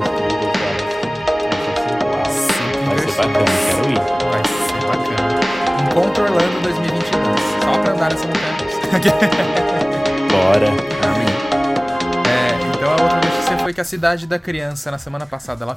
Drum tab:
HH |xxxxxxxxxxxxxxxx|xxxxxxxxxxxxxxxx|xxxxxxxxxxxxxxxx|xxxxxxxxxxxxxxxx|
SD |----o-------o---|----o----o--o---|----o-------o---|----o----o--o---|
BD |o---o---o---o---|o---o-o-o---o---|o---o---o---o---|o---o-o-o---o---|

HH |xxxxxxxxxxxxxxxx|xxxxxxxxxxxxxxxx|xxxxxxxxxxxxxxxx|
SD |----o-------o---|--o-o----o--o---|----o-------o---|
BD |o---o---o---o---|o---o-o-o---o---|o---o---o---o---|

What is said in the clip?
Os trilhos delas, assim. É, são cinco, uau. Cinco Vai ser inversões. bacana, quero ir. Vai ser bacana. Encontro Orlando 2022. Só pra andar nessa montanha russa. Bora. Amém. É, então a outra notícia foi que a Cidade da Criança, na semana passada, ela